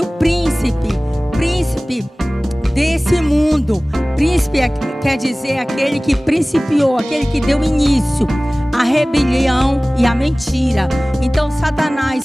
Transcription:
Already playing: trombone F3
0.02 closed hi-hat, high bongo
0.24 fingered electric bass G1, tonewheel organ G2 D3, closed hi-hat
0.45 fingered electric bass A1, trombone E3, tonewheel organ G3 A#3 F4, clean electric guitar A#3 D4 F4, closed hi-hat
0.68 tonewheel organ G2 D3, closed hi-hat
0.89 fingered electric bass A#1, trombone D3, kick, cross-stick, closed hi-hat
1.12 tonewheel organ G2 D3, closed hi-hat
1.32 fingered electric bass A#1, trombone C3, tonewheel organ G3 A#3 F4, clean electric guitar A#3 D4 F4, closed hi-hat, low bongo
1.55 tonewheel organ G2 D3, closed hi-hat
1.77 closed hi-hat, high bongo
1.99 tonewheel organ C3 G3, closed hi-hat
2.19 fingered electric bass C2, trombone A#2, clean electric guitar G3 A#3 F4, tonewheel organ A#3 C4 F4, closed hi-hat, high bongo
2.44 tonewheel organ C3 G3, closed hi-hat, high bongo
2.64 fingered electric bass C2, kick, cross-stick, closed hi-hat
2.87 tonewheel organ C3 G3, closed hi-hat, high bongo
3.06 clean electric guitar G3 A#3 F4, tonewheel organ A#3 C4 F4, closed hi-hat, low bongo
3.30 tonewheel organ C3 G3, closed hi-hat
3.51 fingered electric bass D2, closed hi-hat, high bongo
3.74 tonewheel organ D2 A2, closed hi-hat
3.93 fingered electric bass C2, trombone C3, clean electric guitar A3 C4 F4, tonewheel organ C4 D4 F4, closed hi-hat
4.17 tonewheel organ D2 A2, trombone E3, closed hi-hat
4.38 fingered electric bass A1, trombone D3, kick, cross-stick, closed hi-hat
4.62 tonewheel organ D2 A2, closed hi-hat
4.81 clean electric guitar A3 C4 F4, tonewheel organ C4 D4 F4, closed hi-hat, low bongo
5.05 tonewheel organ D2 A2, closed hi-hat
5.25 closed hi-hat, high bongo
5.29 trombone C3
5.49 tonewheel organ A2 E3, closed hi-hat
5.68 clean electric guitar G3 C4 E4, tonewheel organ A3 C4 G4, cross-stick, closed hi-hat, high bongo
5.92 tonewheel organ A2 E3, closed hi-hat, high bongo
6.12 kick, cross-stick, closed hi-hat
6.35 tonewheel organ A2 E3, closed hi-hat, high bongo
6.55 clean electric guitar G3 C4 E4, tonewheel organ A3 C4 G4, open hi-hat, low bongo
6.78 tonewheel organ A2 E3, cross-stick, closed hi-hat
6.99 trombone A#3, crash, high bongo
7.22 fingered electric bass G1, tonewheel organ G2 D3, closed hi-hat
7.42 fingered electric bass A1, tonewheel organ G3 A#3 F4, clean electric guitar A#3 D4 F4, trombone C4, closed hi-hat
7.65 tonewheel organ G2 D3, closed hi-hat, high bongo
7.85 fingered electric bass A#1, trombone D4, kick, cross-stick, closed hi-hat
8.09 tonewheel organ G2 D3, closed hi-hat
8.29 fingered electric bass A#1, tonewheel organ G3 A#3 F4, clean electric guitar A#3 D4 F4, trombone D4, closed hi-hat, low bongo
8.53 tonewheel organ G2 D3, closed hi-hat
8.73 trombone E4, closed hi-hat, high bongo
8.96 tonewheel organ C3, closed hi-hat
9.16 fingered electric bass C2, tonewheel organ F3 A#3 C4, clean electric guitar A#3 C4 F4, trombone F4, closed hi-hat, high bongo
9.40 tonewheel organ C3, closed hi-hat, high bongo
9.60 fingered electric bass C2, trombone C4, kick, cross-stick, closed hi-hat
9.83 tonewheel organ C3, closed hi-hat, high bongo
10.04 tonewheel organ F3 A#3 C4, clean electric guitar A#3 C4 F4, closed hi-hat, low bongo
10.27 tonewheel organ C3, closed hi-hat
10.47 fingered electric bass D2, trombone C4, closed hi-hat, high bongo
10.71 tonewheel organ D2 A2, closed hi-hat
10.90 fingered electric bass C2, tonewheel organ F3 C4 D4, clean electric guitar A3 C4 F4, closed hi-hat
11.14 tonewheel organ D2 A2, closed hi-hat, high bongo
11.34 fingered electric bass A1, trombone D4, kick, cross-stick, closed hi-hat
11.58 tonewheel organ D2 A2, closed hi-hat
11.78 tonewheel organ F3 C4 D4, clean electric guitar A3 C4 F4, trombone D4, closed hi-hat, low bongo
12.01 tonewheel organ D2 A2, closed hi-hat

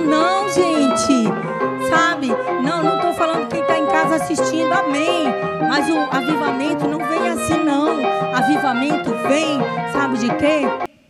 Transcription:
Already playing: upright bass G1
0.03 grand piano A#3 A#4, trumpet section C#5, high bongo, high conga
0.20 high bongo, high conga, high timbale, claves
0.38 grand piano C#3 C#4, trumpet section C#5, high bongo, high conga, high timbale
0.56 grand piano F3 F4, high bongo, high conga, high timbale
0.69 high timbale
0.74 upright bass C2, grand piano A#2 A#3, trumpet section E5, high conga
0.79 high timbale
0.91 high bongo, high conga, low timbale, claves
1.03 low timbale
1.08 upright bass E2, grand piano E3 E4, high bongo, high conga
1.25 upright bass F2, grand piano A#3 A#4, trumpet section G4, high bongo, low bongo, high conga, low timbale
1.36 low timbale
1.43 trumpet section A#4 C5, high conga, claves
1.48 low timbale
1.59 grand piano C3 C4 C5, trumpet section G#4, cowbell, low agogo
1.78 trumpet section C5, high conga
1.95 grand piano D#3 D#4 D#5, cowbell, high conga, low agogo, claves
2.12 upright bass C2, cowbell, high conga
2.29 grand piano C4 C5 C6, trumpet section C5, cowbell, high conga, low agogo
2.47 grand piano F3 F4 F5, cowbell, high conga, low agogo, claves
2.64 upright bass D#2, cowbell, high conga
2.82 grand piano G3 G4 G5, trumpet section E5, high conga
2.99 cowbell, high conga, low agogo, claves
3.17 grand piano C#4 C#5 C#6, trumpet section D#5, high conga
3.34 grand piano A#3 A#4 A#5, trumpet section D#5, cowbell, high conga, low agogo
3.51 upright bass A#1, grand piano C#4 C#5 C#6, trumpet section C#5, high conga, low agogo
3.69 cowbell, high conga, low conga, low agogo, claves
3.86 upright bass A#1, grand piano G3 G4 G5, high conga
4.03 upright bass G#1, grand piano C#4 C#5 C#6, cowbell, high conga, low timbale, low agogo
4.20 high conga, low agogo, claves
4.38 grand piano C3 C4 C5, trumpet section C5, cowbell, low agogo
4.55 trumpet section C5, high conga
4.73 grand piano D#3 D#4 D#5, cowbell, high conga, low agogo, claves
4.90 upright bass C2, trumpet section D#5, cowbell, high conga
5.07 grand piano C4 C5 C6, cowbell, high conga, low agogo
5.24 grand piano G3 G4 G5, cowbell, high conga, low agogo, claves
5.42 upright bass F2, cowbell, high conga
5.59 grand piano D#3 D#4 D#5, trumpet section G5, high conga
5.76 trumpet section G#5, cowbell, high conga, low agogo, claves
5.95 grand piano C4 C5 C6, trumpet section G5, high conga
6.11 grand piano F3 F4 F5, trumpet section F5, cowbell, high conga, low agogo
6.29 upright bass A#1, grand piano A#3 A#4 A#5, trumpet section A#4, high conga, low agogo
6.46 cowbell, high conga, low conga, low agogo, claves
6.64 grand piano D3 D4 D5, high conga
6.80 upright bass D#2, grand piano A#3 A#4 A#5, cowbell, high conga, low timbale, low agogo
6.99 trumpet section D5, low agogo, claves
7.16 grand piano A#2 A#3 A#4, trumpet section C5, cowbell, high conga, low agogo
7.33 trumpet section D#5, high conga
7.51 grand piano D#3 D#4 D#5, cowbell, high conga, low agogo, claves
7.68 upright bass D#2, cowbell, high conga
7.85 grand piano A#3 A#4 A#5, trumpet section D#5, cowbell, high conga, low agogo
8.03 grand piano G3 G4 G5, cowbell, high conga, low agogo, claves
8.20 upright bass A#1, cowbell, high conga
8.37 grand piano C#3 C#4 C#5, trumpet section G5, high conga
8.55 cowbell, high conga, low agogo, claves
8.72 grand piano A#3 A#4 A#5, trumpet section F5, high conga
8.90 grand piano F3 F4 F5, trumpet section F5, cowbell, high conga, low agogo
9.06 upright bass D#2, grand piano A#3 A#4 A#5, trumpet section D#5, high conga, low agogo
9.24 cowbell, high conga, low conga, low agogo, claves
9.41 upright bass A#1, grand piano C#3 C#4 C#5, high conga
9.58 upright bass G#1, grand piano A#3 A#4 A#5, trumpet section C5, cowbell, high conga, low agogo
9.77 trumpet section A#4, high conga, low agogo, claves
9.94 grand piano C3 C4 C5, cowbell, high conga, low agogo
10.12 trumpet section G#4, high conga
10.29 grand piano D#3 D#4 D#5, trumpet section C5, cowbell, high conga, low agogo, claves
10.46 upright bass G#2, trumpet section C5, cowbell, high conga
10.63 grand piano C4 C5 C6, trumpet section A#4, cowbell, high conga, low agogo
10.80 grand piano F3 F4, trumpet section A#4, cowbell, high conga, low agogo, claves

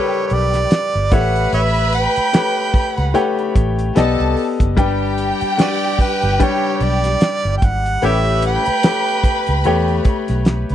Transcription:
Already playing: grand piano G3 G4 A4 A#4 B4, violin section G4 G5, harmonica C#5
0.13 closed hi-hat
0.27 harmonica C#5, closed hi-hat
0.31 fingered electric bass B1, harmonica D5
0.53 snare, closed hi-hat
0.71 snare, closed hi-hat
0.95 fingered electric bass G1
1.11 fingered electric bass A1, grand piano A3 G4 B4 C#5 E5, violin section B4 B5, harmonica F#5, kick, closed hi-hat
1.36 closed hi-hat
1.53 fingered electric bass A1, harmonica B4 C#5 E5, closed hi-hat
1.76 closed hi-hat
1.93 harmonica G5, closed hi-hat
2.16 muted fingered electric bass stroke, closed hi-hat
2.33 grand piano A3 G4 B4 C#5 G5, snare, closed hi-hat
2.74 muted fingered electric bass stroke, kick, open hi-hat
2.96 fingered electric bass C#2, harmonica F#5, closed hi-hat
3.14 grand piano A3 G4 B4 C#5 G5, closed hi-hat
3.39 closed hi-hat
3.56 fingered electric bass A1, kick, closed hi-hat
3.79 closed hi-hat
3.95 fingered electric bass B1, grand piano B3 G4 A4 D5 D#5, violin section A4 A5, snare, closed hi-hat
4.20 fingered electric bass C2, closed hi-hat
4.37 open hi-hat
4.60 fingered electric bass F#1, kick, closed hi-hat
4.77 fingered electric bass G1, grand piano G3 D4 B4 G5, violin section G4 G5, kick, closed hi-hat
5.18 closed hi-hat
5.41 muted fingered electric bass stroke, closed hi-hat
5.58 grand piano G3 D4 B4 G5, harmonica F#4 B4 D5, snare, closed hi-hat
5.99 harmonica B4, muted fingered electric bass stroke, kick, open hi-hat
6.22 fingered electric bass G1, closed hi-hat
6.40 grand piano G3 D4 B4 G5, harmonica C#5, kick, closed hi-hat
6.76 harmonica C#5
6.81 fingered electric bass B1, harmonica D5, closed hi-hat
7.04 snare, closed hi-hat
7.21 snare, closed hi-hat
7.45 fingered electric bass G1, closed hi-hat
7.58 harmonica G5
7.62 fingered electric bass G#1, harmonica F#5, kick, closed hi-hat
7.86 closed hi-hat
8.02 fingered electric bass A1, horn section G3 C#4 E4 G4, grand piano A3 G4 B4 C#5 G5, violin section B4 B5, harmonica E5, closed hi-hat
8.25 closed hi-hat
8.42 closed hi-hat
8.47 harmonica G5
8.65 muted fingered electric bass stroke, closed hi-hat
8.83 grand piano A3 G4 B4 C#5 G5, snare, closed hi-hat
9.24 muted fingered electric bass stroke, kick, closed hi-hat
9.47 fingered electric bass C#2, closed hi-hat
9.64 fingered electric bass E2, grand piano A3 G4 B4 C#5 G5, closed hi-hat
9.88 closed hi-hat
10.05 kick, closed hi-hat
10.28 fingered electric bass B1, snare, closed hi-hat
10.45 snare, closed hi-hat
10.69 fingered electric bass C#2, violin section B3 B4, closed hi-hat

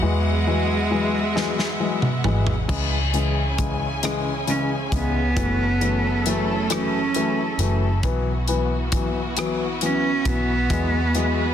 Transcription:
Already playing: string section B3 F#5
0.02 fingered electric bass E2, grand piano E3 F#3 G#3, cello G#3, string section G#4 E5
0.47 grand piano E3 F#3 G#3
0.91 grand piano E3 F#3 G#3
1.35 grand piano E3 F#3 G#3, snare
1.59 snare
1.80 grand piano E3 F#3 G#3
2.02 mid tom
2.24 fingered electric bass G#1, grand piano E3 F#3 G#3, mid tom
2.47 floor tom
2.68 fingered electric bass C#2, grand piano C#3 E3 G#3, string section C#3 C#4 E4 G#4 G#5, kick, crash
3.13 grand piano C#3 E3 G#3, closed hi-hat
3.58 grand piano C#3 E3 G#3, kick, closed hi-hat
4.03 grand piano C#3 E3 G#3, cross-stick, closed hi-hat
4.47 grand piano C#3 E3 G#3, cello C#4, closed hi-hat
4.92 fingered electric bass C#2, grand piano C#3 E3 G#3, cello B3, kick, closed hi-hat
5.36 fingered electric bass F#1, grand piano E3 F#3 A3, string section F#3 E4 A4, kick, closed hi-hat
5.81 grand piano E3 F#3 A3, closed hi-hat
6.26 grand piano E3 F#3 A3, cello A3, closed hi-hat
6.70 grand piano E3 F#3 A3, cello C#4, cross-stick, closed hi-hat
7.14 grand piano E3 F#3 A3, closed hi-hat
7.58 fingered electric bass F#1, grand piano E3 F#3 A3, closed hi-hat
8.03 fingered electric bass B1, grand piano E3 F#3 B3, string section B3 E4 F#4, kick, closed hi-hat
8.48 grand piano E3 F#3 B3, closed hi-hat
8.92 grand piano E3 F#3 B3, kick, closed hi-hat
9.37 grand piano E3 F#3 B3, cross-stick, closed hi-hat
9.81 grand piano E3 F#3 B3, cello C#4, closed hi-hat
10.25 fingered electric bass B1, grand piano E3 F#3 B3, cello B3, kick, closed hi-hat
10.70 fingered electric bass E2, string section E3 G#4 B4, grand piano E3 F#3 G#3, kick, closed hi-hat
11.15 grand piano E3 F#3 G#3, cross-stick, closed hi-hat

